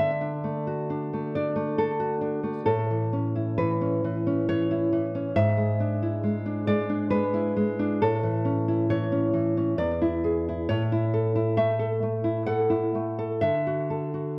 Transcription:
Already playing: E5
0.00 D3
0.21 D4
0.44 A3
0.67 F#4
0.90 D4
1.13 A3
1.35 D4 D5
1.56 A3
1.78 D4 A4
2.00 F#4
2.21 D4
2.43 A3
2.66 A2 A4
2.91 E3
3.13 C#4
3.36 E4
3.58 E3 B4
3.81 C#4
4.04 E3
4.27 C#4
4.49 E3 C#5
4.71 E4
4.93 E3
5.15 C#4
5.36 G#2 E5
5.57 G#3
5.80 D4
6.02 E4
6.24 G#3
6.46 D4
6.67 G#3 D5
6.89 D4
7.10 G#3 B4
7.34 E4
7.57 G#3
7.79 D4
8.02 A2 A4
8.23 E3
8.45 C#4
8.68 E4
8.90 E3 C#5
9.12 C#4
9.33 E3
9.57 C#4
9.78 E2 D5
10.02 E4
10.24 G#4
10.49 E4
10.69 A2 C#5
10.92 E4
11.14 A4
11.36 E4
11.57 A3 E5
11.79 A4
12.03 A3
12.24 E4
12.46 A4 F#5
12.70 E4
12.95 A3
13.19 A4
13.41 D3 E5
13.67 F#4
13.90 A4
14.14 F#4

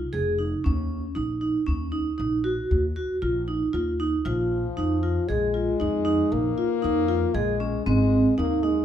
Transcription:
0.13 F1 G#4
0.38 D#4
0.64 D#2 C#4
1.15 A#1 D#4
1.41 D#4
1.66 D#2 C#4
1.92 D#4
2.18 A#1 D#4
2.44 F#4
2.71 D#2
2.96 F#4
3.22 A#1 F4
3.48 D#4
3.73 D#2 F4
4.00 D#4
4.24 A#1 F3 F4
4.77 F2 D#4
5.03 F4
5.29 A#1 G#3 G#4
5.54 F4
5.80 F2 D#4
6.05 D#4
6.32 A#1 A#3
6.58 F4
6.82 F2 D#4
7.08 F4
7.34 A#1 G#3 G#4
7.60 C#4
7.86 G#1 G#3 C4
8.38 D#2 A#3 D#4
8.63 G#3 D#4

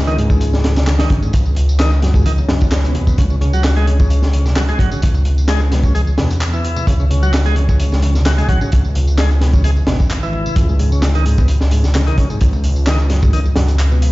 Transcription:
Already playing: C#2
0.07 D#3, closed hi-hat, tambourine, muted conga
0.18 G#2, closed hi-hat, high conga
0.30 G#2, kick, tambourine
0.40 closed hi-hat, tambourine, muted conga
0.53 snare, tambourine
0.64 G#2, snare, closed hi-hat, muted conga
0.76 snare, closed hi-hat, tambourine, low conga
0.87 C#3, snare, clap, closed hi-hat, tambourine
0.98 D#3, snare, closed hi-hat, tambourine, muted conga, low conga
1.10 G#1 C#3, kick, closed hi-hat, high conga
1.22 G#2, tambourine, muted conga
1.33 C#2, kick, closed hi-hat, tambourine
1.46 tambourine
1.55 closed hi-hat, muted conga, low conga
1.69 tambourine
1.79 D#3, snare, clap, closed hi-hat, tambourine, muted conga
1.92 tambourine
2.02 F#2, snare, closed hi-hat, high conga
2.14 G#2, kick, tambourine, muted conga
2.26 D#3, closed hi-hat, tambourine, swell, high conga
2.38 tambourine, muted conga
2.49 C#2 F#2, snare, closed hi-hat, low conga
2.61 kick, tambourine, high conga
2.72 snare, clap, closed hi-hat, tambourine, muted conga
2.84 B2, closed hi-hat, tambourine
2.95 D#2, closed hi-hat, muted conga
3.07 kick, tambourine, high conga, low conga
3.18 C#2 C#3, kick, closed hi-hat, tambourine, muted conga
3.30 C#3, tambourine
3.41 C#3, closed hi-hat, muted conga, low conga
3.53 F#3, tambourine
3.64 snare, clap, closed hi-hat, tambourine
3.76 G#3, closed hi-hat, tambourine, muted conga
3.87 C#3, closed hi-hat, high conga
4.00 C#3, kick, tambourine, muted conga
4.10 closed hi-hat, tambourine
4.23 snare, tambourine
4.33 C#3, closed hi-hat, muted conga
4.45 snare, tambourine, low conga
4.56 F#3, snare, clap, closed hi-hat, tambourine, muted conga
4.68 G#3, closed hi-hat, tambourine, low conga
4.79 G#1 F#3, kick, closed hi-hat, high conga
4.91 C#3, tambourine, muted conga
5.02 C#2, kick, closed hi-hat, tambourine
5.14 tambourine, muted conga
5.25 closed hi-hat, low conga
5.38 tambourine
5.48 G#3, snare, clap, closed hi-hat, tambourine, muted conga
5.61 tambourine
5.72 B2, snare, closed hi-hat, muted conga, high conga
5.83 C#3, kick, tambourine
5.95 G#3, closed hi-hat, tambourine, high conga
6.07 tambourine, muted conga
6.18 E2 B2, snare, closed hi-hat, low conga
6.30 closed hi-hat, tambourine, muted conga, high conga
6.40 clap, closed hi-hat, tambourine
6.53 E3, tambourine
6.64 closed hi-hat, muted conga
6.76 tambourine, low conga
6.87 C#2 C#3, kick, closed hi-hat, tambourine, muted conga
7.00 C#3, tambourine
7.10 C#3, closed hi-hat, low conga
7.23 F#3, tambourine, muted conga
7.34 snare, clap, closed hi-hat, tambourine
7.45 G#3, closed hi-hat, tambourine, muted conga
7.56 C#3, closed hi-hat, high conga
7.69 C#3, kick, tambourine
7.80 closed hi-hat, tambourine, muted conga
7.92 snare, tambourine
8.02 C#3, closed hi-hat, muted conga
8.15 snare, tambourine, low conga
8.26 F#3, snare, clap, closed hi-hat, tambourine
8.38 G#3, closed hi-hat, tambourine, muted conga, low conga
8.49 G#1 F#3, kick, closed hi-hat, high conga
8.61 C#3, tambourine, muted conga
8.72 C#2, kick, closed hi-hat, tambourine
8.84 tambourine
8.95 closed hi-hat, muted conga, low conga
9.07 tambourine
9.18 G#3, snare, clap, closed hi-hat, tambourine, muted conga
9.31 tambourine
9.41 B2, snare, closed hi-hat, high conga
9.53 C#3, kick, tambourine, muted conga
9.64 G#3, closed hi-hat, tambourine, high conga
9.76 tambourine, muted conga
9.87 G#1 B2, snare, closed hi-hat, low conga
9.99 G#1, kick, tambourine, high conga
10.10 G#1, clap, closed hi-hat, tambourine, muted conga
10.23 E3, tambourine
10.33 muted conga
10.46 tambourine, low conga
10.56 C#2 G#2, kick, closed hi-hat, tambourine, muted conga
10.69 G#2, tambourine
10.79 G#2, closed hi-hat, open hi-hat, muted conga, low conga
10.92 C#3, tambourine
11.02 snare, clap, closed hi-hat, tambourine
11.15 D#3, closed hi-hat, tambourine, muted conga
11.26 G#2, closed hi-hat, open hi-hat, high conga
11.38 B2, kick, tambourine, muted conga
11.48 closed hi-hat, tambourine
11.61 snare, tambourine
11.71 G#2, closed hi-hat, open hi-hat, muted conga
11.84 snare, tambourine, low conga
11.95 C#3, snare, clap, closed hi-hat, tambourine, muted conga
12.07 D#3, closed hi-hat, tambourine, low conga
12.18 G#1 C#3, kick, closed hi-hat, open hi-hat, high conga
12.30 G#2, tambourine, muted conga
12.41 C#2, kick, closed hi-hat, tambourine
12.53 tambourine, muted conga
12.64 closed hi-hat, open hi-hat, low conga
12.76 tambourine
12.87 D#3, snare, clap, closed hi-hat, tambourine, muted conga
12.99 tambourine
13.10 F#2, snare, closed hi-hat, open hi-hat, muted conga, high conga
13.22 G#2, kick, tambourine
13.33 D#3, closed hi-hat, tambourine, high conga
13.45 tambourine, muted conga
13.56 C#2 F#2, snare, closed hi-hat, open hi-hat, low conga
13.68 closed hi-hat, tambourine, muted conga, high conga
13.79 clap, closed hi-hat, tambourine
13.92 B2, tambourine
14.02 closed hi-hat, open hi-hat, muted conga

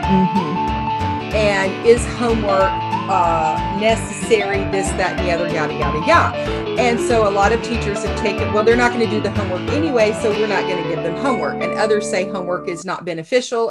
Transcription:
0.03 D2 D3 A3 A5
0.23 D3 A3
0.35 A2 D3 A3 B3 C4 F#4 C6
0.55 F#2 D3 A3 A5
0.67 C2 A2 D3 A3
0.87 D3 A3 A5, muted upright bass stroke
0.99 F#2 D3 A3 B3 C4 F#4
1.19 D3 A3 C4 F#4, muted upright bass stroke
1.31 D2 D3 A3
1.52 D3 A3, muted upright bass stroke
1.63 A2 D3 A3 B3 C4 F#4
1.83 F#2 D3 A3 C4 F#4
1.96 C2 A2 D3 A3
2.16 D3 A3, muted upright bass stroke
2.29 B1 D3 A3 B3 C4 F#4
2.48 D3 A3 C4 F#4 F5
2.60 A1 A2 E3 A5
2.80 A2 E3, muted upright bass stroke
2.91 E2 A2 E3 F#3 G3 C#4 E4 C6
3.11 C#2 A2 E3 C#4 E4 A5
3.24 G1 E2 A2 E3
3.44 A2 E3 A5, muted upright bass stroke
3.56 A1 A2 E3 F#3 G3 C#4 E4
3.76 A2 E3 C#4 E4
3.89 G1 G2 D3 G3
4.09 G2 D3, muted upright bass stroke
4.21 D2 G2 E3 G3 B3 F4
4.41 B1 G2 D3 B3 F4 G5
4.53 F1 G2 D3 E5
4.73 G2 D3 G5, muted upright bass stroke
4.85 C#2 G2 E3 G3 B3 F4 E5
5.05 G2 D3 B3 F4 G5
5.17 D2 D3 A3 E5
5.37 D3 A3 D5, muted upright bass stroke
5.49 A2 D3 A3 B3 C4 F#4
5.69 F#2 D3 A3 C4 F#4
5.81 C2 F#2 D3 A3 C6
6.01 D3 A3 A5, muted upright bass stroke
6.13 F#2 G2 D3 B3 F5
6.34 D3 A3 D5, muted upright bass stroke
6.45 A1 A2 E3 A4
6.65 A2 E3 G#4, muted upright bass stroke
6.76 E2 A2 E3 F#3 G3 C#4 E4 G4
6.97 C#2 A2 E3 C#4 E4 F4
7.10 G1 E2 A2 E3 A4
7.29 A2 E3, muted upright bass stroke
7.42 C#2 A2 E3 F#3 G3 C#4 E4
7.61 A2 E3 C#4 E4, muted upright bass stroke
7.74 D2 D3 A3
7.94 E5, muted upright bass stroke
8.05 D2 D3 A3 B3 C4 F#4 D5
8.17 A4
8.26 D3 A3 E5, muted upright bass stroke
8.38 F#2 A2 D3 A3 D5
8.48 A4
8.59 F#4, muted upright bass stroke
8.71 G#1 D3 A3 B3 C4 F#4
8.91 D3 A3 C4 F#4, muted upright bass stroke
9.03 A1 A2 E3
9.23 E2
9.35 F#2 A2 E3 F#3 G3 C#4 E4
9.55 A2 E3 C#4 E4, muted upright bass stroke
9.67 E2 G2 A2 E3 B4
9.87 F#5, muted upright bass stroke
9.99 F#2 A2 E3 F#3 G3 C#4 E4 E5
10.19 G2 A2 E3 C#4 E4 D5
10.31 D2 D3 A3 C4 F#4 B4
10.51 A4
10.85 B4
10.97 E5
11.28 F#5
11.61 D5

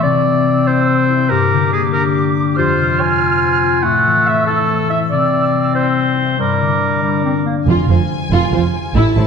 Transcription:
Already playing: C4 E4 C5
0.03 C3 C4 D5 E6
0.25 G3
0.46 C4
0.67 E4 C5
0.88 G4
1.09 E4
1.29 G2 G4 A#4 D6
1.52 D3
1.72 A#3 G#4
1.93 D4 A#4
2.16 G4
2.37 D4
2.56 F2 F4 C5 F6
2.80 C3
3.01 C4 G#5
3.44 C5
3.64 F4
3.83 A2 A3 F#5 E6
4.06 E3
4.27 A3 E5
4.47 E4 A4
4.70 C5
4.90 E4 E5
5.09 C3 C4 D5
5.32 C4
5.53 G3
5.74 E4 C5
5.96 C5
6.18 E4
6.38 G2 G3 A#4 D6
6.61 D3
6.82 G3
7.03 G3 D4
7.24 C4 D5
7.45 A#3 D4
7.67 F1 F2 F4 G#5
7.88 F1 F2 G#3 F4 C5
8.11 C5
8.31 F1 F2 F4 F5
8.53 F1 F2 F4 G#4 C5
8.74 C5
8.94 A1 A2 E4 A5
9.15 A1 A2 A3 E4 C5

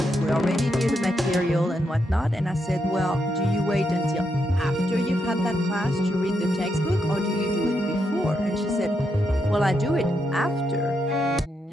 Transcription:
0.00 C#3 G#3
0.13 C#3, closed hi-hat
0.28 C#3, high bongo
0.32 high bongo
0.36 high bongo
0.40 F3, high bongo
0.43 high bongo
0.47 high bongo
0.51 high bongo
0.55 C#3 A#3, closed hi-hat, high bongo
0.73 C3, closed hi-hat, high bongo
0.81 closed hi-hat
0.88 C#4, closed hi-hat
0.96 closed hi-hat
1.04 G3, closed hi-hat
1.18 C3, snare, closed hi-hat
1.33 F3, closed hi-hat
1.49 D#3
1.63 C#4
1.78 D#3 A#4 A#5
1.93 A#2
2.08 D#2 A#4
2.15 D#4
2.19 F5
2.24 A#2
2.38 D#3
2.54 D#3
2.68 D#3
2.83 G3
2.98 D#3
3.13 C#3
3.28 D#4
3.43 A#2
3.59 D#3
3.73 D#3
3.88 F3
4.04 D#3
4.18 F#3
4.33 C#3
4.38 F#4
4.48 F#2
4.63 C#3
4.74 G#4
4.78 F#3
4.93 F#3
5.08 F#3
5.24 A#3
5.38 F#3
5.54 F3
5.69 F#4
5.84 C#3
5.99 F#3
6.14 F#3
6.29 G#3
6.44 F#3
6.58 G#3
6.74 D#3
6.89 G#2
6.94 B3
7.04 D#3
7.19 G#3
7.32 G#3 D#5
7.49 G#3
7.63 B3
7.78 G#3
7.93 G3
8.08 G#3
8.23 D#3
8.38 G#3
8.54 G#3
8.69 A#3
8.84 G#3
8.99 C#3
9.07 C#4
9.13 G#2
9.21 A#4
9.29 C#2
9.44 G#2
9.59 C#3
9.74 C#3
9.89 C#3
9.93 F5
10.04 F3
11.09 C#4
11.39 D#1 D#3 D#4, closed hi-hat

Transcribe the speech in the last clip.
if we already knew the material and whatnot. And I said, well, do you wait until after you've had that class to read the textbook or do you do it before? And she said, well, I do it after. Mm-hmm.